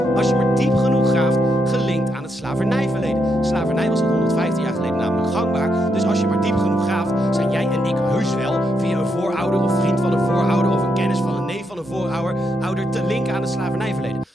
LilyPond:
<<
  \new Staff \with { instrumentName = "Flugelhorn" } { \time 4/4 \key c \major \tempo 4 = 101 g'4 g'2~ g'8 r8 | c''4 c''4 c''2 | c''4 c''4 b'2 | c''4 c''4 c''4. r8 |
b'4 b'2~ b'8 r8 | g'1 | }
  \new Staff \with { instrumentName = "Trumpet" } { \time 4/4 \key c \major c''4 c''2~ c''8 r8 | r2 c'4 e'4 | d'4 c'8 f'8 e'4 d'4 | e'8 f'8 e'8 d'8 c'8 e'8 e'4 |
d'8 e'8 f'8 g'8 e'8 r8 d'8 r8 | c''1 | }
  \new Staff \with { instrumentName = "French horn" } { \time 4/4 \key c \major b4 c'2~ c'8 r8 | g4 c'4 a4. g8 | a4 a2~ a8 r8 | g4 c'4 g4. f8 |
g4 g2~ g8 r8 | c'1 | }
  \new Staff \with { instrumentName = "Trombone" } { \clef bass \time 4/4 \key c \major e4 e2~ e8 r8 | e4 e8 f8 g2 | f4 f4 f2 | e4 e4 e4. r8 |
f4 f2~ f8 r8 | e1 | }
  \new Staff \with { instrumentName = "Tuba" } { \clef bass \time 4/4 \key c \major c,2.~ c,8 r8 | c,4 d,4 e,2 | f,2 g,2 | c,2.~ c,8 r8 |
c,2.~ c,8 r8 | c,1 | }
>>